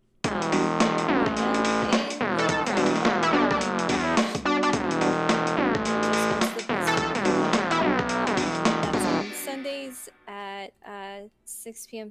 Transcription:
0.24 analog synth bass E1, kick, closed hi-hat
0.42 closed hi-hat
0.52 tine electric piano G3 B3 D4 F#4, cross-stick, open hi-hat
0.80 snare, closed hi-hat
0.98 closed hi-hat
1.08 analog synth bass A1, tine electric piano G3 B3 D4 F#4
1.26 kick, cross-stick
1.37 snare, closed hi-hat
1.54 closed hi-hat
1.65 open hi-hat
1.82 kick, cross-stick
1.93 snare, closed hi-hat
2.10 closed hi-hat
2.21 analog synth bass E1
2.39 analog synth lead A4, closed hi-hat
2.49 analog synth lead A4, kick, closed hi-hat
2.66 analog synth bass E1, closed hi-hat
2.77 tine electric piano G3 B3 D4 F#4, open hi-hat
2.86 open hi-hat
2.95 snare, open hi-hat
3.05 analog synth bass E1, snare
3.22 analog synth lead E4, closed hi-hat
3.33 analog synth bass G1, tine electric piano G3 B3 D4 F#4, analog synth lead D4
3.51 analog synth lead D4, kick, cross-stick
3.61 closed hi-hat
3.79 closed hi-hat
3.89 analog synth bass E2, tine electric piano G3 B3 D4 F#4, kick, open hi-hat
4.17 snare, closed hi-hat
4.35 kick, closed hi-hat
4.45 tine electric piano G3 B3 D4 F#4, analog synth lead D4
4.63 analog synth lead D4, closed hi-hat
4.73 analog synth bass E1, kick, closed hi-hat
4.91 closed hi-hat
5.01 tine electric piano G3 B3 D4 F#4, cross-stick, open hi-hat
5.29 snare, closed hi-hat
5.47 closed hi-hat
5.57 analog synth bass A1, tine electric piano G3 B3 D4 F#4
5.75 kick, cross-stick
5.85 snare, closed hi-hat
6.03 closed hi-hat
6.13 open hi-hat
6.31 kick, cross-stick
6.41 snare, closed hi-hat
6.59 closed hi-hat
6.69 analog synth bass E1
6.87 analog synth lead A4, closed hi-hat
6.97 analog synth lead A4, kick, closed hi-hat
7.15 analog synth bass E1, closed hi-hat
7.25 tine electric piano G3 B3 D4 F#4, open hi-hat
7.43 snare
7.53 analog synth bass E1, snare, closed hi-hat
7.71 analog synth lead E4, closed hi-hat
7.81 analog synth bass B1, tine electric piano G3 B3 D4 F#4
7.99 kick, cross-stick
8.09 closed hi-hat
8.27 analog synth bass E1, closed hi-hat
8.37 tine electric piano G3 B3 D4 F#4, kick, open hi-hat
8.55 closed hi-hat
8.65 snare, closed hi-hat
8.83 kick, closed hi-hat
8.93 analog synth bass E1, tine electric piano G3 B3 D4 F#4, kick, crash

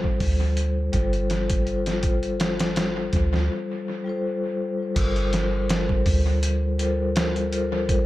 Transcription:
Already playing: 808-style bass G1, vibraphone G3 F4 A4 C5
0.04 kick
0.20 808-style bass D2, kick, open hi-hat
0.57 closed hi-hat
0.92 808-style bass G1, vibraphone G3 F4 A4 C5, kick, closed hi-hat
1.13 closed hi-hat
1.30 snare, closed hi-hat
1.50 kick, closed hi-hat
1.65 vibraphone G3 F4 A4 C5, closed hi-hat
1.86 snare, closed hi-hat
2.01 vibraphone G3 F4 A4, kick, closed hi-hat
2.06 vibraphone C5
2.23 closed hi-hat
2.40 snare, closed hi-hat
2.59 snare, closed hi-hat
2.76 snare, closed hi-hat
3.13 808-style bass D2, kick, closed hi-hat
3.34 snare
4.04 vibraphone G3 F4 A4
4.09 vibraphone C5
4.95 808-style bass G1, vibraphone G3 F4 A4 A#4, kick, closed hi-hat, crash
5.00 vibraphone C5
5.16 closed hi-hat
5.33 snare, closed hi-hat
5.69 snare, closed hi-hat
5.89 kick
6.06 808-style bass D2, kick, open hi-hat
6.43 closed hi-hat
6.78 vibraphone G3 F4 A4 A#4 C5, closed hi-hat
7.16 snare, closed hi-hat
7.36 closed hi-hat
7.51 vibraphone G3 F4 A4 A#4 C5, closed hi-hat
7.86 vibraphone G3 F4 A4, kick, closed hi-hat
7.90 vibraphone A#4 C5

